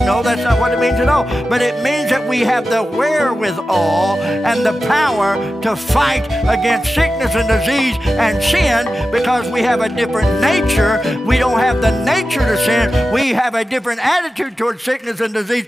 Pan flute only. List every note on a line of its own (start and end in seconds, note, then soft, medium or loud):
0.00 0.22 F#5 loud
0.23 0.35 D#5 medium
0.36 0.51 D#5 medium
0.49 1.30 E5 medium
1.57 2.34 D5 loud
2.37 2.63 B4 medium
2.64 2.90 A4 medium
2.92 3.42 G4 medium
3.72 4.50 D5 medium
4.53 4.79 B4 medium
4.81 5.09 A4 medium
5.07 5.62 G4 medium
5.88 6.26 D5 medium
6.29 6.42 E5 medium
6.45 6.86 F#5 medium
6.85 6.98 D5 medium
6.98 7.23 E5 medium
7.26 7.76 E5 medium
8.06 9.18 D5 loud
9.17 9.42 B4 medium
9.43 9.92 B4 medium
10.23 10.77 D5 medium
10.76 11.03 E5 loud
11.04 11.10 D5 medium
11.31 12.08 B4 medium
12.32 12.40 D#5 medium
12.39 12.92 D5 medium
12.92 13.18 D#5 loud
13.18 13.23 D#5 loud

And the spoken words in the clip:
No, that's not what it means at all. But it means that we have the wherewithal and the power to fight against sickness and disease and sin because we have a different nature. We don't have the nature to sin. We have a different attitude towards sickness and disease.